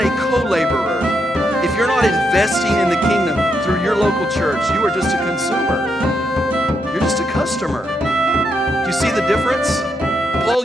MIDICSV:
0, 0, Header, 1, 7, 480
1, 0, Start_track
1, 0, Tempo, 333148
1, 20, Time_signature, 6, 3, 24, 8
1, 15199, End_track
2, 0, Start_track
2, 0, Title_t, "Recorder"
2, 0, Program_c, 0, 74
2, 60, Note_on_c, 0, 72, 78
2, 662, Note_off_c, 0, 72, 0
2, 764, Note_on_c, 0, 76, 86
2, 1425, Note_off_c, 0, 76, 0
2, 1462, Note_on_c, 0, 76, 86
2, 1910, Note_off_c, 0, 76, 0
2, 1948, Note_on_c, 0, 74, 88
2, 2169, Note_off_c, 0, 74, 0
2, 2191, Note_on_c, 0, 72, 86
2, 2635, Note_off_c, 0, 72, 0
2, 2684, Note_on_c, 0, 81, 87
2, 2913, Note_on_c, 0, 79, 81
2, 2934, Note_off_c, 0, 81, 0
2, 3624, Note_on_c, 0, 77, 91
2, 3646, Note_off_c, 0, 79, 0
2, 4333, Note_off_c, 0, 77, 0
2, 4342, Note_on_c, 0, 77, 87
2, 4791, Note_off_c, 0, 77, 0
2, 4837, Note_on_c, 0, 76, 78
2, 5090, Note_on_c, 0, 74, 84
2, 5112, Note_off_c, 0, 76, 0
2, 5563, Note_on_c, 0, 70, 66
2, 5584, Note_off_c, 0, 74, 0
2, 5793, Note_on_c, 0, 72, 75
2, 5814, Note_off_c, 0, 70, 0
2, 6275, Note_on_c, 0, 74, 83
2, 6296, Note_off_c, 0, 72, 0
2, 6518, Note_on_c, 0, 76, 82
2, 6540, Note_off_c, 0, 74, 0
2, 6747, Note_off_c, 0, 76, 0
2, 6756, Note_on_c, 0, 76, 77
2, 6994, Note_on_c, 0, 77, 70
2, 7016, Note_off_c, 0, 76, 0
2, 7210, Note_off_c, 0, 77, 0
2, 7219, Note_on_c, 0, 79, 82
2, 7456, Note_on_c, 0, 77, 75
2, 7478, Note_off_c, 0, 79, 0
2, 7959, Note_on_c, 0, 79, 81
2, 7981, Note_off_c, 0, 77, 0
2, 8174, Note_off_c, 0, 79, 0
2, 8183, Note_on_c, 0, 72, 68
2, 8403, Note_off_c, 0, 72, 0
2, 8412, Note_on_c, 0, 70, 62
2, 8643, Note_off_c, 0, 70, 0
2, 8659, Note_on_c, 0, 72, 74
2, 9333, Note_off_c, 0, 72, 0
2, 9385, Note_on_c, 0, 76, 73
2, 9610, Note_off_c, 0, 76, 0
2, 10093, Note_on_c, 0, 72, 95
2, 11002, Note_off_c, 0, 72, 0
2, 11300, Note_on_c, 0, 74, 72
2, 11528, Note_on_c, 0, 76, 83
2, 11549, Note_off_c, 0, 74, 0
2, 12157, Note_off_c, 0, 76, 0
2, 12165, Note_on_c, 0, 81, 64
2, 12264, Note_on_c, 0, 79, 84
2, 12286, Note_off_c, 0, 81, 0
2, 12721, Note_on_c, 0, 77, 73
2, 12743, Note_off_c, 0, 79, 0
2, 12973, Note_off_c, 0, 77, 0
2, 12983, Note_on_c, 0, 76, 85
2, 13076, Note_off_c, 0, 76, 0
2, 13174, Note_on_c, 0, 76, 79
2, 13663, Note_off_c, 0, 76, 0
2, 13698, Note_on_c, 0, 74, 87
2, 14147, Note_off_c, 0, 74, 0
2, 14166, Note_on_c, 0, 74, 70
2, 14412, Note_on_c, 0, 76, 82
2, 14434, Note_off_c, 0, 74, 0
2, 15114, Note_off_c, 0, 76, 0
2, 15123, Note_on_c, 0, 79, 86
2, 15199, Note_off_c, 0, 79, 0
2, 15199, End_track
3, 0, Start_track
3, 0, Title_t, "Shawm"
3, 0, Program_c, 1, 111
3, 27, Note_on_c, 1, 72, 85
3, 603, Note_off_c, 1, 72, 0
3, 643, Note_on_c, 1, 77, 66
3, 788, Note_on_c, 1, 76, 81
3, 810, Note_off_c, 1, 77, 0
3, 1246, Note_off_c, 1, 76, 0
3, 1257, Note_on_c, 1, 77, 86
3, 1464, Note_off_c, 1, 77, 0
3, 1491, Note_on_c, 1, 76, 99
3, 1969, Note_on_c, 1, 74, 100
3, 1991, Note_off_c, 1, 76, 0
3, 2226, Note_on_c, 1, 72, 90
3, 2248, Note_off_c, 1, 74, 0
3, 2686, Note_off_c, 1, 72, 0
3, 2703, Note_on_c, 1, 81, 99
3, 2942, Note_on_c, 1, 79, 109
3, 2964, Note_off_c, 1, 81, 0
3, 3645, Note_off_c, 1, 79, 0
3, 3652, Note_on_c, 1, 77, 95
3, 4145, Note_on_c, 1, 76, 89
3, 4166, Note_off_c, 1, 77, 0
3, 4366, Note_off_c, 1, 76, 0
3, 4374, Note_on_c, 1, 77, 98
3, 4809, Note_off_c, 1, 77, 0
3, 4860, Note_on_c, 1, 76, 99
3, 5108, Note_on_c, 1, 74, 86
3, 5130, Note_off_c, 1, 76, 0
3, 5568, Note_off_c, 1, 74, 0
3, 5589, Note_on_c, 1, 70, 73
3, 5793, Note_off_c, 1, 70, 0
3, 5819, Note_on_c, 1, 72, 81
3, 6475, Note_off_c, 1, 72, 0
3, 6547, Note_on_c, 1, 76, 90
3, 6976, Note_off_c, 1, 76, 0
3, 7013, Note_on_c, 1, 77, 84
3, 7225, Note_off_c, 1, 77, 0
3, 7261, Note_on_c, 1, 79, 93
3, 7505, Note_on_c, 1, 77, 83
3, 7526, Note_off_c, 1, 79, 0
3, 7972, Note_on_c, 1, 79, 82
3, 7994, Note_off_c, 1, 77, 0
3, 8457, Note_on_c, 1, 70, 81
3, 8478, Note_off_c, 1, 79, 0
3, 8691, Note_on_c, 1, 72, 81
3, 8713, Note_off_c, 1, 70, 0
3, 9396, Note_off_c, 1, 72, 0
3, 9405, Note_on_c, 1, 76, 90
3, 9620, Note_off_c, 1, 76, 0
3, 9881, Note_on_c, 1, 74, 82
3, 10129, Note_on_c, 1, 72, 71
3, 10150, Note_off_c, 1, 74, 0
3, 11078, Note_off_c, 1, 72, 0
3, 11341, Note_on_c, 1, 74, 89
3, 11442, Note_off_c, 1, 74, 0
3, 11596, Note_on_c, 1, 76, 101
3, 12150, Note_off_c, 1, 76, 0
3, 12168, Note_on_c, 1, 81, 77
3, 12294, Note_on_c, 1, 79, 97
3, 12316, Note_off_c, 1, 81, 0
3, 12764, Note_on_c, 1, 77, 88
3, 12786, Note_off_c, 1, 79, 0
3, 12983, Note_off_c, 1, 77, 0
3, 12992, Note_on_c, 1, 76, 95
3, 13075, Note_on_c, 1, 74, 85
3, 13097, Note_off_c, 1, 76, 0
3, 13174, Note_on_c, 1, 76, 104
3, 13196, Note_off_c, 1, 74, 0
3, 13723, Note_on_c, 1, 74, 93
3, 13744, Note_off_c, 1, 76, 0
3, 14168, Note_off_c, 1, 74, 0
3, 14176, Note_on_c, 1, 74, 76
3, 14286, Note_off_c, 1, 74, 0
3, 14435, Note_on_c, 1, 76, 101
3, 15126, Note_on_c, 1, 79, 92
3, 15147, Note_off_c, 1, 76, 0
3, 15199, Note_off_c, 1, 79, 0
3, 15199, End_track
4, 0, Start_track
4, 0, Title_t, "Resonator guitar played with a steel bar"
4, 0, Program_c, 2, 25
4, 40, Note_on_c, 2, 60, 80
4, 609, Note_off_c, 2, 60, 0
4, 761, Note_on_c, 2, 64, 86
4, 976, Note_off_c, 2, 64, 0
4, 1003, Note_on_c, 2, 64, 74
4, 1230, Note_off_c, 2, 64, 0
4, 1236, Note_on_c, 2, 65, 79
4, 1477, Note_off_c, 2, 65, 0
4, 1490, Note_on_c, 2, 64, 88
4, 1954, Note_off_c, 2, 64, 0
4, 1959, Note_on_c, 2, 62, 78
4, 2176, Note_off_c, 2, 62, 0
4, 2198, Note_on_c, 2, 60, 80
4, 2439, Note_off_c, 2, 60, 0
4, 2453, Note_on_c, 2, 67, 75
4, 2672, Note_off_c, 2, 67, 0
4, 2677, Note_on_c, 2, 69, 91
4, 2886, Note_off_c, 2, 69, 0
4, 2892, Note_on_c, 2, 67, 93
4, 3366, Note_off_c, 2, 67, 0
4, 3383, Note_on_c, 2, 67, 79
4, 3613, Note_off_c, 2, 67, 0
4, 3619, Note_on_c, 2, 65, 91
4, 3846, Note_off_c, 2, 65, 0
4, 3862, Note_on_c, 2, 65, 83
4, 4105, Note_off_c, 2, 65, 0
4, 4111, Note_on_c, 2, 64, 74
4, 4352, Note_off_c, 2, 64, 0
4, 4357, Note_on_c, 2, 65, 86
4, 4817, Note_off_c, 2, 65, 0
4, 4823, Note_on_c, 2, 64, 76
4, 5070, Note_off_c, 2, 64, 0
4, 5076, Note_on_c, 2, 62, 82
4, 5532, Note_on_c, 2, 58, 63
4, 5567, Note_off_c, 2, 62, 0
4, 5784, Note_off_c, 2, 58, 0
4, 5790, Note_on_c, 2, 60, 80
4, 6269, Note_on_c, 2, 62, 75
4, 6283, Note_off_c, 2, 60, 0
4, 6492, Note_off_c, 2, 62, 0
4, 6522, Note_on_c, 2, 64, 73
4, 6742, Note_off_c, 2, 64, 0
4, 6759, Note_on_c, 2, 64, 68
4, 6978, Note_off_c, 2, 64, 0
4, 6984, Note_on_c, 2, 65, 66
4, 7210, Note_off_c, 2, 65, 0
4, 7216, Note_on_c, 2, 67, 81
4, 7459, Note_off_c, 2, 67, 0
4, 7465, Note_on_c, 2, 65, 78
4, 7624, Note_off_c, 2, 65, 0
4, 7641, Note_on_c, 2, 65, 63
4, 7782, Note_off_c, 2, 65, 0
4, 7799, Note_on_c, 2, 65, 78
4, 7940, Note_off_c, 2, 65, 0
4, 7946, Note_on_c, 2, 67, 89
4, 8670, Note_on_c, 2, 60, 76
4, 8689, Note_off_c, 2, 67, 0
4, 9388, Note_on_c, 2, 64, 73
4, 9411, Note_off_c, 2, 60, 0
4, 9611, Note_off_c, 2, 64, 0
4, 9840, Note_on_c, 2, 62, 68
4, 10098, Note_on_c, 2, 60, 70
4, 10101, Note_off_c, 2, 62, 0
4, 11005, Note_off_c, 2, 60, 0
4, 11291, Note_on_c, 2, 62, 76
4, 11530, Note_off_c, 2, 62, 0
4, 11536, Note_on_c, 2, 64, 90
4, 11912, Note_off_c, 2, 64, 0
4, 11917, Note_on_c, 2, 65, 74
4, 12145, Note_off_c, 2, 65, 0
4, 12267, Note_on_c, 2, 67, 90
4, 12961, Note_off_c, 2, 67, 0
4, 12967, Note_on_c, 2, 64, 80
4, 13067, Note_off_c, 2, 64, 0
4, 13156, Note_on_c, 2, 64, 74
4, 13426, Note_off_c, 2, 64, 0
4, 13443, Note_on_c, 2, 64, 72
4, 13676, Note_off_c, 2, 64, 0
4, 13682, Note_on_c, 2, 62, 80
4, 13901, Note_off_c, 2, 62, 0
4, 13907, Note_on_c, 2, 64, 83
4, 14384, Note_off_c, 2, 64, 0
4, 14401, Note_on_c, 2, 64, 80
4, 14881, Note_off_c, 2, 64, 0
4, 14887, Note_on_c, 2, 65, 76
4, 15136, Note_off_c, 2, 65, 0
4, 15142, Note_on_c, 2, 67, 84
4, 15199, Note_off_c, 2, 67, 0
4, 15199, End_track
5, 0, Start_track
5, 0, Title_t, "Harmonium"
5, 0, Program_c, 3, 20
5, 30, Note_on_c, 3, 48, 70
5, 5778, Note_off_c, 3, 48, 0
5, 5799, Note_on_c, 3, 48, 68
5, 11500, Note_off_c, 3, 48, 0
5, 11522, Note_on_c, 3, 48, 67
5, 15199, Note_off_c, 3, 48, 0
5, 15199, End_track
6, 0, Start_track
6, 0, Title_t, "Frame drum"
6, 41, Note_on_c, 9, 64, 95
6, 186, Note_off_c, 9, 64, 0
6, 520, Note_on_c, 9, 64, 79
6, 664, Note_off_c, 9, 64, 0
6, 1005, Note_on_c, 9, 64, 78
6, 1149, Note_off_c, 9, 64, 0
6, 1242, Note_on_c, 9, 64, 26
6, 1386, Note_off_c, 9, 64, 0
6, 1470, Note_on_c, 9, 64, 88
6, 1615, Note_off_c, 9, 64, 0
6, 1941, Note_on_c, 9, 64, 84
6, 2085, Note_off_c, 9, 64, 0
6, 2418, Note_on_c, 9, 64, 75
6, 2562, Note_off_c, 9, 64, 0
6, 2681, Note_on_c, 9, 64, 28
6, 2825, Note_off_c, 9, 64, 0
6, 2904, Note_on_c, 9, 64, 84
6, 3048, Note_off_c, 9, 64, 0
6, 3391, Note_on_c, 9, 64, 83
6, 3535, Note_off_c, 9, 64, 0
6, 3881, Note_on_c, 9, 64, 87
6, 4025, Note_off_c, 9, 64, 0
6, 4134, Note_on_c, 9, 64, 27
6, 4278, Note_off_c, 9, 64, 0
6, 4369, Note_on_c, 9, 64, 99
6, 4513, Note_off_c, 9, 64, 0
6, 4841, Note_on_c, 9, 64, 93
6, 4985, Note_off_c, 9, 64, 0
6, 5080, Note_on_c, 9, 64, 27
6, 5224, Note_off_c, 9, 64, 0
6, 5313, Note_on_c, 9, 64, 83
6, 5457, Note_off_c, 9, 64, 0
6, 5545, Note_on_c, 9, 64, 28
6, 5689, Note_off_c, 9, 64, 0
6, 5800, Note_on_c, 9, 64, 93
6, 5944, Note_off_c, 9, 64, 0
6, 6276, Note_on_c, 9, 64, 86
6, 6420, Note_off_c, 9, 64, 0
6, 6755, Note_on_c, 9, 64, 77
6, 6899, Note_off_c, 9, 64, 0
6, 6994, Note_on_c, 9, 64, 26
6, 7138, Note_off_c, 9, 64, 0
6, 7241, Note_on_c, 9, 64, 83
6, 7385, Note_off_c, 9, 64, 0
6, 8190, Note_on_c, 9, 64, 81
6, 8334, Note_off_c, 9, 64, 0
6, 8446, Note_on_c, 9, 64, 26
6, 8590, Note_off_c, 9, 64, 0
6, 8691, Note_on_c, 9, 64, 92
6, 8835, Note_off_c, 9, 64, 0
6, 9168, Note_on_c, 9, 64, 86
6, 9312, Note_off_c, 9, 64, 0
6, 9631, Note_on_c, 9, 64, 91
6, 9775, Note_off_c, 9, 64, 0
6, 9879, Note_on_c, 9, 64, 28
6, 10024, Note_off_c, 9, 64, 0
6, 10103, Note_on_c, 9, 64, 99
6, 10247, Note_off_c, 9, 64, 0
6, 10585, Note_on_c, 9, 64, 88
6, 10729, Note_off_c, 9, 64, 0
6, 11073, Note_on_c, 9, 64, 75
6, 11218, Note_off_c, 9, 64, 0
6, 11539, Note_on_c, 9, 64, 86
6, 11683, Note_off_c, 9, 64, 0
6, 11775, Note_on_c, 9, 64, 28
6, 11919, Note_off_c, 9, 64, 0
6, 12018, Note_on_c, 9, 64, 86
6, 12162, Note_off_c, 9, 64, 0
6, 12497, Note_on_c, 9, 64, 81
6, 12641, Note_off_c, 9, 64, 0
6, 12730, Note_on_c, 9, 64, 28
6, 12874, Note_off_c, 9, 64, 0
6, 12971, Note_on_c, 9, 64, 95
6, 13115, Note_off_c, 9, 64, 0
6, 13218, Note_on_c, 9, 64, 27
6, 13362, Note_off_c, 9, 64, 0
6, 13461, Note_on_c, 9, 64, 83
6, 13605, Note_off_c, 9, 64, 0
6, 13949, Note_on_c, 9, 64, 85
6, 14093, Note_off_c, 9, 64, 0
6, 14200, Note_on_c, 9, 64, 26
6, 14344, Note_off_c, 9, 64, 0
6, 14425, Note_on_c, 9, 64, 84
6, 14570, Note_off_c, 9, 64, 0
6, 14667, Note_on_c, 9, 64, 27
6, 14812, Note_off_c, 9, 64, 0
6, 14898, Note_on_c, 9, 64, 85
6, 15042, Note_off_c, 9, 64, 0
6, 15199, End_track
7, 0, Start_track
7, 0, Title_t, "Riq"
7, 9, Note_on_c, 9, 54, 56
7, 153, Note_off_c, 9, 54, 0
7, 734, Note_on_c, 9, 54, 45
7, 878, Note_off_c, 9, 54, 0
7, 1454, Note_on_c, 9, 54, 62
7, 1598, Note_off_c, 9, 54, 0
7, 2173, Note_on_c, 9, 54, 47
7, 2317, Note_off_c, 9, 54, 0
7, 2667, Note_on_c, 9, 54, 21
7, 2811, Note_off_c, 9, 54, 0
7, 2899, Note_on_c, 9, 54, 66
7, 3043, Note_off_c, 9, 54, 0
7, 3624, Note_on_c, 9, 54, 53
7, 3768, Note_off_c, 9, 54, 0
7, 4117, Note_on_c, 9, 54, 21
7, 4261, Note_off_c, 9, 54, 0
7, 4350, Note_on_c, 9, 54, 70
7, 4494, Note_off_c, 9, 54, 0
7, 4845, Note_on_c, 9, 54, 22
7, 4989, Note_off_c, 9, 54, 0
7, 5080, Note_on_c, 9, 54, 49
7, 5224, Note_off_c, 9, 54, 0
7, 5330, Note_on_c, 9, 54, 21
7, 5474, Note_off_c, 9, 54, 0
7, 5790, Note_on_c, 9, 54, 63
7, 5934, Note_off_c, 9, 54, 0
7, 6515, Note_on_c, 9, 54, 46
7, 6659, Note_off_c, 9, 54, 0
7, 6998, Note_on_c, 9, 54, 18
7, 7142, Note_off_c, 9, 54, 0
7, 7238, Note_on_c, 9, 54, 60
7, 7382, Note_off_c, 9, 54, 0
7, 7946, Note_on_c, 9, 54, 48
7, 8090, Note_off_c, 9, 54, 0
7, 8418, Note_on_c, 9, 54, 21
7, 8562, Note_off_c, 9, 54, 0
7, 8649, Note_on_c, 9, 54, 65
7, 8793, Note_off_c, 9, 54, 0
7, 9373, Note_on_c, 9, 54, 49
7, 9517, Note_off_c, 9, 54, 0
7, 9859, Note_on_c, 9, 54, 19
7, 10003, Note_off_c, 9, 54, 0
7, 10090, Note_on_c, 9, 54, 63
7, 10234, Note_off_c, 9, 54, 0
7, 10826, Note_on_c, 9, 54, 48
7, 10970, Note_off_c, 9, 54, 0
7, 11061, Note_on_c, 9, 54, 22
7, 11205, Note_off_c, 9, 54, 0
7, 11306, Note_on_c, 9, 54, 20
7, 11450, Note_off_c, 9, 54, 0
7, 15199, End_track
0, 0, End_of_file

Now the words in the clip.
a co laborer, if you're not investing in the kingdom through your local church, you are just a consumer. You're just a customer. Do you see the difference? Paul